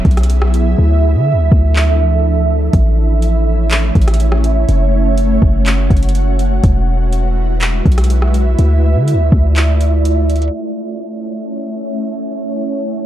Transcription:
Already playing: F#3 B3 E4 G#4 E5
0.05 B1, kick, closed hi-hat
0.11 closed hi-hat
0.17 cross-stick, closed hi-hat
0.23 closed hi-hat
0.30 closed hi-hat
0.42 cross-stick
0.54 closed hi-hat
0.78 D2 F3 D4 A4
1.15 D3
1.33 D2
1.52 D2, kick
1.76 clap
2.73 A1 A3 C#4 E4 C#5 E5, kick, closed hi-hat
3.22 closed hi-hat
3.71 clap, closed hi-hat
3.95 A1, kick, closed hi-hat
4.02 closed hi-hat
4.08 cross-stick, closed hi-hat
4.14 closed hi-hat
4.20 closed hi-hat
4.32 cross-stick
4.44 closed hi-hat
4.69 F#1 F#4 F#5, closed hi-hat
5.18 closed hi-hat
5.42 F#1, kick
5.66 clap, closed hi-hat
5.90 F#1, kick, closed hi-hat
5.97 closed hi-hat
6.03 closed hi-hat
6.09 closed hi-hat
6.15 closed hi-hat
6.39 closed hi-hat
6.64 E1 G#3 E4 F#4 B4 E5, kick, closed hi-hat
7.13 closed hi-hat
7.61 clap, closed hi-hat
7.86 B1, kick, closed hi-hat
7.92 closed hi-hat
7.98 cross-stick, closed hi-hat
8.04 closed hi-hat
8.10 closed hi-hat
8.22 cross-stick
8.34 closed hi-hat
8.59 D2 A3 F4 D5, closed hi-hat
8.95 D3
9.08 closed hi-hat
9.14 D2
9.32 D2, kick
9.56 clap, closed hi-hat
9.81 closed hi-hat
10.05 closed hi-hat
10.30 closed hi-hat
10.36 closed hi-hat
10.42 closed hi-hat
10.48 closed hi-hat
10.54 A3 C#4 E4 C#5 E5
12.49 F#4 F#5

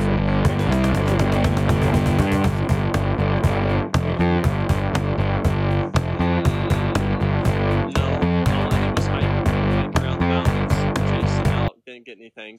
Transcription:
Already playing: G1
0.17 G1
0.45 G1, cajon bass, cajon slap
0.59 cajon slap
0.67 C2
0.72 cajon slap
0.84 cajon slap
0.92 G1, cajon slap
1.08 cajon slap
1.19 G1, cajon slap
1.32 cajon slap
1.44 G1, cajon bass, cajon slap
1.57 cajon slap
1.69 cajon bass
1.82 cajon bass
1.93 G1, cajon bass
2.06 cajon bass
2.18 G2, cajon bass
2.32 cajon bass
2.44 G1, cajon bass
2.69 G1, cajon bass
2.94 G1, cajon slap
3.18 G1, cajon slap
3.43 G1, cajon bass, cajon slap
3.69 cajon slap
3.94 F1, cajon slap
4.19 F2, cajon slap
4.44 G1, cajon bass
4.69 G1, cajon bass
4.93 G1, cajon slap
5.18 G1, cajon slap
5.44 G1, cajon bass, cajon slap
5.70 cajon slap
5.94 F1, cajon slap
6.19 F2, cajon slap
6.45 G1, cajon bass
6.70 G1, cajon bass
6.95 G1, cajon slap
7.20 G1, cajon slap
7.44 G1, cajon bass, cajon slap
7.71 cajon slap
7.95 F1, cajon slap
8.21 F2, cajon slap
8.46 G1, cajon bass
8.61 cajon slap
8.71 G1, cajon bass
8.96 G1, cajon slap
9.21 G1, cajon slap
9.46 G1, cajon bass, cajon slap
9.70 cajon slap
9.95 F1, cajon slap
10.20 F2, cajon slap
10.45 G1, cajon bass
10.70 G1, cajon bass
10.96 G1, cajon slap
11.20 G1, cajon slap
11.45 G1, cajon bass, cajon slap

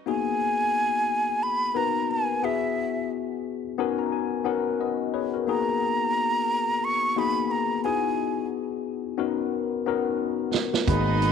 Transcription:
0.06 A#3 B3 D#4 F#4 G#4 G#5
1.43 B5
1.74 B3 D#4 F#4 A#4 B4 A#5
2.11 G#5
2.42 B3 E4 F#4 G#4 E5
3.78 B3 C#4 D#4 F#4 A#4 G#5
3.99 A#5
4.12 G#5
4.44 B3 C#4 D#4 F#4 A#4 F#5
4.81 B4 D#5
5.14 G#4 B4 C#5
5.34 F#4 A#4
5.47 A#3 B3 D#4 F#4 G#4 A#5
6.84 C#6
7.16 A#3 B3 D#4 F#4 G#4 B5
7.51 A#5
7.84 B3 D#4 E4 F#4 G#4 G#5
9.18 B3 C#4 D#4 F#4 A#4
9.86 B3 C#4 D#4 F#4 A#4
10.54 snare
10.74 snare
10.87 G#1 D#3 A#3 B3 D#4 F#4 G#4 D#5 B5, kick, closed hi-hat
11.22 closed hi-hat

